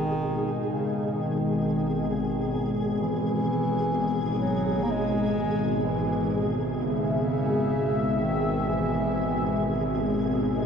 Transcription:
Already playing: synth drone G#1, analog synth pad B2 G#3 D#4, bass clarinet D#3, synth texture G#4
0.70 bass clarinet C#3
1.15 bass clarinet D#3
2.10 bass clarinet D#3
2.15 bass clarinet C#3
2.21 bass clarinet D#3
3.01 bass clarinet E3
4.41 bass clarinet F#3
4.83 bass clarinet A#3
4.91 bass clarinet G#3
5.85 bass clarinet E3
6.40 analog synth pad E5
6.79 bass clarinet C#3
8.22 bass clarinet D#3
8.69 bass clarinet E3
10.55 bass clarinet G#3, synth texture G#4

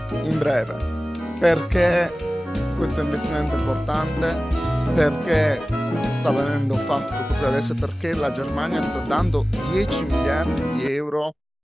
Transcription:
Already playing: saxophone section C#4 F#4 A#4 D#5
0.09 upright bass A#1, grand piano G#3 A#3 C#4 E4 G#4, saxophone section B3 E4 D#5, ride
0.13 saxophone section G#4
0.31 saxophone section G#4, snare, ride
0.35 saxophone section C#4 A#4 E5
0.44 hi-hat pedal
0.66 trombone section G3 A#3 D#4, saxophone section C#4 G4 A#4 D#5, ride
0.80 upright bass D#2, ride
1.15 trombone section C#3 G3 B3, saxophone section D#4, hi-hat pedal, ride
1.19 saxophone section G3 C#4 B4
1.37 ride
1.49 upright bass G#2, trombone section D#3 F#3 C#4, ride
1.54 saxophone section B3 F#4 A#4 C#5
1.71 trombone section F#3 B3 D#4, saxophone section B3 A#4 D#5, kick, crash
1.76 saxophone section F#4
1.85 upright bass E2, hi-hat pedal
2.08 trombone section D#3 F#3 A#4, saxophone section F#3 B3 D#4 A#4, muted upright bass stroke
2.19 upright bass F#2, ride
2.43 trombone section D#3 F#3 C#4, saxophone section B3 F#4 A#4 C#5
2.55 upright bass B1, snare, hi-hat pedal, ride
2.77 trombone section D#3 F#3 C#4, grand piano F#3 A3 C#4 D#4 F#4, saxophone section B3 F#4 A#4 C#5
2.90 upright bass D#2, trombone section F#3 A3 D#4, saxophone section C#4 F#4 A4 D#5, ride
3.01 snare
3.11 trombone section A3 C#4 F#4, saxophone section D#4 A4 C#5 F#5, snare, ride
3.24 upright bass C#2, snare, hi-hat pedal, ride
3.47 trombone section F#3 C4 E4, saxophone section C4 F#4 B4 E5, ride
3.59 upright bass G#1, ride
3.94 upright bass C2, trombone section E3 F#3 C4, saxophone section F#3, snare, hi-hat pedal, ride
3.98 saxophone section E4 B4 C5
4.16 grand piano E3 G#3 B3 C#4 D#4, ride
4.28 upright bass C#2, trombone section G#3 B3 D#4, saxophone section B3 G#4 D#5, ride
4.32 saxophone section E4
4.51 trombone section G#3 B3 E4, saxophone section B3 G#4 E5, kick, crash
4.55 saxophone section D#5
4.64 upright bass B1, hi-hat pedal
4.85 grand piano E3 G#3 B3 C#4 D#5, trombone section E3 G#3 B3, saxophone section G#3 B4, ride
4.89 saxophone section D#4 E4
4.98 upright bass E2, ride
5.20 trombone section G#3 B3 E4, saxophone section B3 E4 G#4 D#5, snare
5.32 upright bass G#2, snare, hi-hat pedal, ride
5.55 trombone section G#3 B3 D#4, muted upright bass stroke, ride
5.59 saxophone section B3 E4 G#4 D#5
5.68 upright bass A#2, trombone section G#3 C#4 E4, saxophone section A#4, ride
5.72 saxophone section C#4 G#4 E5
5.90 trombone section C#3 E3 G#3, grand piano E3 G#3 A#3 C#4 E4, saxophone section A#4
5.94 saxophone section E4 C#5 G#5
6.03 upright bass B2, snare, hi-hat pedal, ride
6.26 grand piano G3 A3 B3 C#4 D#4, trombone section C#4 E4 G4, saxophone section E4 B4 C#5 G5
6.38 upright bass A2, ride
6.73 upright bass F#2, trombone section G3 C#4 E4, saxophone section E5, snare, hi-hat pedal, ride
6.77 saxophone section C#4 G4 B4
6.96 muted upright bass stroke, snare, ride
7.08 upright bass G#2, trombone section B3 D#4 F#4, ride
7.12 saxophone section D#4 A#4 B4 F#5
7.30 trombone section B2 D#3 G#3, kick, crash
7.34 saxophone section F#4 B4 D#5 G#5
7.42 upright bass A#2, hi-hat pedal
7.65 ride
7.78 upright bass F#2, ride
8.11 upright bass E2, trombone section F#3 B3 D#4, snare, hi-hat pedal, ride
8.16 saxophone section B3 F#4 A#4 D#5
8.34 trombone section F#3 A3 C#4, saxophone section C#5, ride
8.38 saxophone section A3 D#4 F#4
8.48 upright bass D#2, ride
8.69 grand piano F3 F#3 A3 C#4 D#4, trombone section A3 C#4 F#4, saxophone section D#4 A4, snare
8.73 saxophone section C#5 F#5
8.83 upright bass C#2, snare, hi-hat pedal, ride
9.05 grand piano F#3 G#3 A#3 C4 D#4, muted upright bass stroke, ride
9.18 upright bass G#1, ride
9.53 upright bass C2, trombone section D#3 F#3 C4, snare, hi-hat pedal, ride
9.57 saxophone section G#3 D#4 F#4 C5
9.65 upright bass G#1
9.76 upright bass F#1
9.87 upright bass C#2, trombone section E3 G#3 C#4, grand piano E3 G#3 B3 C#4 D#4, saxophone section B3 E4 G#4 C#5, ride
10.10 trombone section G#3 B3 E4, saxophone section B3 E4 G#4 D#5, kick, crash
10.22 upright bass D#2, hi-hat pedal
10.44 grand piano E3 G#3 B3 C#4 D#4, saxophone section F#3 B3 A#4, trombone section A#3, ride
10.48 saxophone section D#4
10.57 upright bass E2, trombone section E3 G#3 B3, saxophone section G#3 D#4 E4 B4, ride
10.80 trombone section E3 G#3 B3, saxophone section D#4 E4 B4, ride
10.84 saxophone section G#3

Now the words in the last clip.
in breve, perché questo investimento è importante? Perché sta venendo fatto proprio adesso perché la Germania sta dando 10 miliardi di euro